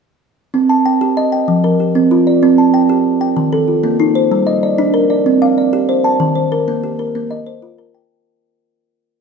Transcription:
0, 0, Header, 1, 2, 480
1, 0, Start_track
1, 0, Tempo, 315292
1, 821, Time_signature, 12, 3, 24, 8
1, 14014, End_track
2, 0, Start_track
2, 0, Title_t, "Kalimba"
2, 0, Program_c, 0, 108
2, 819, Note_on_c, 0, 60, 70
2, 1057, Note_on_c, 0, 81, 53
2, 1298, Note_off_c, 0, 60, 0
2, 1303, Note_on_c, 0, 79, 58
2, 1541, Note_on_c, 0, 67, 72
2, 1775, Note_off_c, 0, 81, 0
2, 1782, Note_on_c, 0, 75, 66
2, 1997, Note_off_c, 0, 79, 0
2, 2015, Note_on_c, 0, 79, 57
2, 2017, Note_off_c, 0, 67, 0
2, 2252, Note_on_c, 0, 53, 65
2, 2493, Note_off_c, 0, 79, 0
2, 2496, Note_off_c, 0, 75, 0
2, 2496, Note_on_c, 0, 70, 56
2, 2731, Note_off_c, 0, 53, 0
2, 2739, Note_on_c, 0, 67, 49
2, 2972, Note_on_c, 0, 60, 72
2, 3211, Note_off_c, 0, 70, 0
2, 3215, Note_on_c, 0, 65, 65
2, 3449, Note_off_c, 0, 60, 0
2, 3452, Note_off_c, 0, 67, 0
2, 3455, Note_on_c, 0, 74, 57
2, 3694, Note_on_c, 0, 60, 75
2, 3929, Note_off_c, 0, 65, 0
2, 3929, Note_off_c, 0, 74, 0
2, 3930, Note_on_c, 0, 81, 50
2, 4167, Note_on_c, 0, 79, 62
2, 4168, Note_off_c, 0, 60, 0
2, 4406, Note_on_c, 0, 67, 71
2, 4645, Note_off_c, 0, 81, 0
2, 4867, Note_off_c, 0, 79, 0
2, 4882, Note_off_c, 0, 67, 0
2, 4886, Note_on_c, 0, 79, 58
2, 5123, Note_on_c, 0, 51, 67
2, 5361, Note_off_c, 0, 79, 0
2, 5367, Note_on_c, 0, 69, 65
2, 5598, Note_on_c, 0, 65, 47
2, 5600, Note_off_c, 0, 51, 0
2, 5838, Note_on_c, 0, 58, 78
2, 6081, Note_off_c, 0, 69, 0
2, 6084, Note_on_c, 0, 63, 63
2, 6316, Note_off_c, 0, 65, 0
2, 6317, Note_off_c, 0, 58, 0
2, 6324, Note_on_c, 0, 72, 58
2, 6569, Note_on_c, 0, 55, 73
2, 6798, Note_off_c, 0, 63, 0
2, 6798, Note_on_c, 0, 75, 59
2, 6799, Note_off_c, 0, 72, 0
2, 7041, Note_off_c, 0, 55, 0
2, 7048, Note_on_c, 0, 74, 59
2, 7283, Note_on_c, 0, 62, 79
2, 7516, Note_off_c, 0, 75, 0
2, 7516, Note_on_c, 0, 70, 62
2, 7744, Note_off_c, 0, 74, 0
2, 7758, Note_off_c, 0, 62, 0
2, 7763, Note_on_c, 0, 74, 60
2, 8007, Note_on_c, 0, 60, 67
2, 8235, Note_off_c, 0, 70, 0
2, 8238, Note_off_c, 0, 74, 0
2, 8249, Note_on_c, 0, 77, 68
2, 8481, Note_off_c, 0, 60, 0
2, 8490, Note_on_c, 0, 74, 50
2, 8723, Note_on_c, 0, 67, 70
2, 8963, Note_off_c, 0, 77, 0
2, 8964, Note_on_c, 0, 72, 55
2, 9200, Note_off_c, 0, 67, 0
2, 9201, Note_on_c, 0, 81, 59
2, 9204, Note_off_c, 0, 74, 0
2, 9436, Note_on_c, 0, 51, 78
2, 9656, Note_off_c, 0, 72, 0
2, 9674, Note_on_c, 0, 72, 52
2, 9680, Note_off_c, 0, 81, 0
2, 9918, Note_off_c, 0, 51, 0
2, 9924, Note_on_c, 0, 70, 63
2, 10168, Note_on_c, 0, 58, 74
2, 10398, Note_off_c, 0, 72, 0
2, 10406, Note_on_c, 0, 67, 60
2, 10625, Note_off_c, 0, 70, 0
2, 10644, Note_on_c, 0, 70, 54
2, 10646, Note_off_c, 0, 58, 0
2, 10888, Note_on_c, 0, 58, 73
2, 11122, Note_on_c, 0, 75, 60
2, 11125, Note_off_c, 0, 70, 0
2, 11127, Note_off_c, 0, 67, 0
2, 11364, Note_on_c, 0, 72, 50
2, 11368, Note_off_c, 0, 58, 0
2, 11606, Note_on_c, 0, 65, 75
2, 11848, Note_off_c, 0, 75, 0
2, 11850, Note_on_c, 0, 70, 60
2, 12090, Note_off_c, 0, 65, 0
2, 12090, Note_off_c, 0, 72, 0
2, 12095, Note_on_c, 0, 79, 55
2, 12575, Note_off_c, 0, 70, 0
2, 12577, Note_off_c, 0, 79, 0
2, 14014, End_track
0, 0, End_of_file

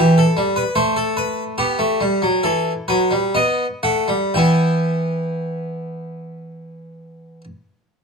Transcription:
0, 0, Header, 1, 2, 480
1, 0, Start_track
1, 0, Key_signature, 1, "minor"
1, 0, Tempo, 797872
1, 947, Time_signature, 3, 2, 24, 8
1, 947, Tempo, 855920
1, 1427, Tempo, 914634
1, 1907, Tempo, 995025
1, 2387, Tempo, 1032702
1, 4102, End_track
2, 0, Start_track
2, 0, Title_t, "Harpsichord"
2, 0, Program_c, 0, 6
2, 0, Note_on_c, 0, 52, 82
2, 0, Note_on_c, 0, 67, 96
2, 100, Note_off_c, 0, 67, 0
2, 107, Note_on_c, 0, 69, 94
2, 133, Note_off_c, 0, 52, 0
2, 221, Note_on_c, 0, 55, 82
2, 249, Note_off_c, 0, 69, 0
2, 338, Note_on_c, 0, 71, 100
2, 366, Note_off_c, 0, 55, 0
2, 452, Note_off_c, 0, 71, 0
2, 454, Note_on_c, 0, 57, 96
2, 455, Note_on_c, 0, 72, 106
2, 571, Note_off_c, 0, 72, 0
2, 580, Note_on_c, 0, 69, 82
2, 696, Note_off_c, 0, 69, 0
2, 704, Note_on_c, 0, 71, 91
2, 857, Note_off_c, 0, 71, 0
2, 933, Note_off_c, 0, 57, 0
2, 950, Note_on_c, 0, 67, 91
2, 951, Note_on_c, 0, 59, 86
2, 1064, Note_off_c, 0, 59, 0
2, 1068, Note_on_c, 0, 57, 92
2, 1182, Note_off_c, 0, 57, 0
2, 1189, Note_on_c, 0, 55, 86
2, 1304, Note_off_c, 0, 55, 0
2, 1310, Note_on_c, 0, 54, 86
2, 1414, Note_off_c, 0, 67, 0
2, 1426, Note_off_c, 0, 54, 0
2, 1429, Note_on_c, 0, 69, 82
2, 1431, Note_on_c, 0, 52, 82
2, 1574, Note_off_c, 0, 69, 0
2, 1576, Note_off_c, 0, 52, 0
2, 1664, Note_on_c, 0, 71, 83
2, 1665, Note_on_c, 0, 54, 81
2, 1781, Note_off_c, 0, 54, 0
2, 1783, Note_on_c, 0, 55, 78
2, 1815, Note_off_c, 0, 71, 0
2, 1903, Note_off_c, 0, 55, 0
2, 1908, Note_on_c, 0, 59, 92
2, 1908, Note_on_c, 0, 75, 82
2, 2053, Note_off_c, 0, 59, 0
2, 2054, Note_off_c, 0, 75, 0
2, 2142, Note_on_c, 0, 57, 79
2, 2142, Note_on_c, 0, 78, 84
2, 2260, Note_off_c, 0, 57, 0
2, 2262, Note_on_c, 0, 55, 73
2, 2294, Note_off_c, 0, 78, 0
2, 2382, Note_off_c, 0, 55, 0
2, 2388, Note_on_c, 0, 52, 73
2, 2388, Note_on_c, 0, 79, 70
2, 2401, Note_on_c, 0, 59, 60
2, 2401, Note_on_c, 0, 64, 63
2, 3815, Note_off_c, 0, 52, 0
2, 3815, Note_off_c, 0, 79, 0
2, 3828, Note_off_c, 0, 59, 0
2, 3828, Note_off_c, 0, 64, 0
2, 4102, End_track
0, 0, End_of_file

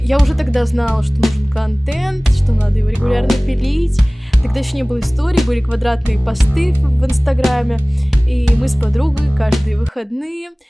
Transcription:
0, 0, Header, 1, 3, 480
1, 0, Start_track
1, 0, Tempo, 690449
1, 134, Time_signature, 6, 3, 24, 8
1, 6873, End_track
2, 0, Start_track
2, 0, Title_t, "Upright bass"
2, 0, Program_c, 0, 32
2, 0, Note_on_c, 0, 35, 82
2, 119, Note_off_c, 0, 35, 0
2, 131, Note_on_c, 0, 37, 92
2, 584, Note_off_c, 0, 37, 0
2, 610, Note_on_c, 0, 37, 93
2, 1303, Note_off_c, 0, 37, 0
2, 1329, Note_on_c, 0, 29, 86
2, 1556, Note_off_c, 0, 29, 0
2, 1570, Note_on_c, 0, 30, 100
2, 2023, Note_off_c, 0, 30, 0
2, 2047, Note_on_c, 0, 30, 90
2, 2742, Note_off_c, 0, 30, 0
2, 2773, Note_on_c, 0, 34, 89
2, 2998, Note_off_c, 0, 34, 0
2, 3012, Note_on_c, 0, 35, 101
2, 3464, Note_off_c, 0, 35, 0
2, 3489, Note_on_c, 0, 35, 93
2, 4184, Note_off_c, 0, 35, 0
2, 4208, Note_on_c, 0, 35, 89
2, 4436, Note_off_c, 0, 35, 0
2, 4451, Note_on_c, 0, 37, 100
2, 4905, Note_off_c, 0, 37, 0
2, 4932, Note_on_c, 0, 37, 93
2, 5159, Note_off_c, 0, 37, 0
2, 5173, Note_on_c, 0, 37, 94
2, 5627, Note_off_c, 0, 37, 0
2, 5652, Note_on_c, 0, 35, 86
2, 5879, Note_off_c, 0, 35, 0
2, 5892, Note_on_c, 0, 37, 106
2, 6347, Note_off_c, 0, 37, 0
2, 6371, Note_on_c, 0, 37, 89
2, 6873, Note_off_c, 0, 37, 0
2, 6873, End_track
3, 0, Start_track
3, 0, Title_t, "Drums"
3, 134, Note_on_c, 9, 36, 97
3, 134, Note_on_c, 9, 51, 72
3, 203, Note_off_c, 9, 36, 0
3, 204, Note_off_c, 9, 51, 0
3, 374, Note_on_c, 9, 51, 45
3, 443, Note_off_c, 9, 51, 0
3, 612, Note_on_c, 9, 51, 52
3, 682, Note_off_c, 9, 51, 0
3, 856, Note_on_c, 9, 51, 68
3, 858, Note_on_c, 9, 38, 107
3, 926, Note_off_c, 9, 51, 0
3, 927, Note_off_c, 9, 38, 0
3, 1091, Note_on_c, 9, 51, 38
3, 1160, Note_off_c, 9, 51, 0
3, 1334, Note_on_c, 9, 51, 58
3, 1403, Note_off_c, 9, 51, 0
3, 1570, Note_on_c, 9, 51, 75
3, 1572, Note_on_c, 9, 36, 101
3, 1640, Note_off_c, 9, 51, 0
3, 1641, Note_off_c, 9, 36, 0
3, 1812, Note_on_c, 9, 51, 45
3, 1881, Note_off_c, 9, 51, 0
3, 2052, Note_on_c, 9, 51, 54
3, 2122, Note_off_c, 9, 51, 0
3, 2291, Note_on_c, 9, 51, 67
3, 2293, Note_on_c, 9, 38, 110
3, 2361, Note_off_c, 9, 51, 0
3, 2363, Note_off_c, 9, 38, 0
3, 2532, Note_on_c, 9, 51, 38
3, 2601, Note_off_c, 9, 51, 0
3, 2773, Note_on_c, 9, 36, 90
3, 2773, Note_on_c, 9, 51, 58
3, 2842, Note_off_c, 9, 36, 0
3, 2843, Note_off_c, 9, 51, 0
3, 3013, Note_on_c, 9, 36, 107
3, 3014, Note_on_c, 9, 51, 70
3, 3083, Note_off_c, 9, 36, 0
3, 3084, Note_off_c, 9, 51, 0
3, 3256, Note_on_c, 9, 51, 47
3, 3326, Note_off_c, 9, 51, 0
3, 3493, Note_on_c, 9, 51, 51
3, 3563, Note_off_c, 9, 51, 0
3, 3735, Note_on_c, 9, 51, 71
3, 3736, Note_on_c, 9, 38, 110
3, 3804, Note_off_c, 9, 51, 0
3, 3806, Note_off_c, 9, 38, 0
3, 3971, Note_on_c, 9, 51, 39
3, 4040, Note_off_c, 9, 51, 0
3, 4212, Note_on_c, 9, 51, 57
3, 4282, Note_off_c, 9, 51, 0
3, 4452, Note_on_c, 9, 36, 103
3, 4452, Note_on_c, 9, 51, 68
3, 4522, Note_off_c, 9, 36, 0
3, 4522, Note_off_c, 9, 51, 0
3, 4692, Note_on_c, 9, 51, 45
3, 4761, Note_off_c, 9, 51, 0
3, 4931, Note_on_c, 9, 51, 53
3, 5001, Note_off_c, 9, 51, 0
3, 5173, Note_on_c, 9, 51, 67
3, 5174, Note_on_c, 9, 38, 112
3, 5242, Note_off_c, 9, 51, 0
3, 5244, Note_off_c, 9, 38, 0
3, 5412, Note_on_c, 9, 51, 38
3, 5481, Note_off_c, 9, 51, 0
3, 5652, Note_on_c, 9, 51, 55
3, 5653, Note_on_c, 9, 36, 95
3, 5722, Note_off_c, 9, 36, 0
3, 5722, Note_off_c, 9, 51, 0
3, 5893, Note_on_c, 9, 36, 100
3, 5893, Note_on_c, 9, 51, 71
3, 5962, Note_off_c, 9, 36, 0
3, 5963, Note_off_c, 9, 51, 0
3, 6136, Note_on_c, 9, 51, 48
3, 6206, Note_off_c, 9, 51, 0
3, 6378, Note_on_c, 9, 51, 53
3, 6447, Note_off_c, 9, 51, 0
3, 6620, Note_on_c, 9, 51, 69
3, 6621, Note_on_c, 9, 38, 109
3, 6689, Note_off_c, 9, 51, 0
3, 6691, Note_off_c, 9, 38, 0
3, 6873, End_track
0, 0, End_of_file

